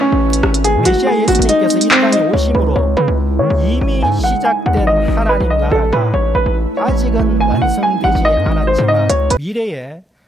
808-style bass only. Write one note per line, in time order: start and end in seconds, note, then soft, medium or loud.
0.12 0.42 A1 loud
0.43 0.77 G#1 loud
0.76 0.87 C3 loud
0.85 0.96 G#1 loud
1.28 1.39 G#1 loud
1.39 1.49 G#1 loud
2.33 2.54 C#2 loud
2.55 2.75 C#2 loud
2.76 2.96 C#2 loud
2.97 3.08 C#3 loud
3.08 3.40 C#2 loud
3.39 3.50 E3 loud
3.50 3.80 C#2 loud
3.81 4.04 G#1 loud
4.02 4.20 G#2 loud
4.19 4.34 G#1 loud
4.66 4.77 D#2 loud
4.77 5.07 G#1 loud
5.08 5.39 G#1 loud
5.40 5.70 B1 loud
5.71 5.92 A1 loud
5.93 6.13 A2 loud
6.14 6.34 A1 loud
6.35 6.46 A1 loud
6.46 6.66 A1 loud
6.88 7.18 A1 loud
7.19 7.53 G#1 loud
7.52 7.63 C3 loud
7.62 7.72 G#1 medium
8.04 8.15 G#1 loud
8.15 8.38 G#1 loud
8.36 8.46 G#2 loud
8.46 8.77 G#1 loud
8.78 9.08 G#2 loud
9.09 9.30 C#2 loud
9.31 9.37 C#2 loud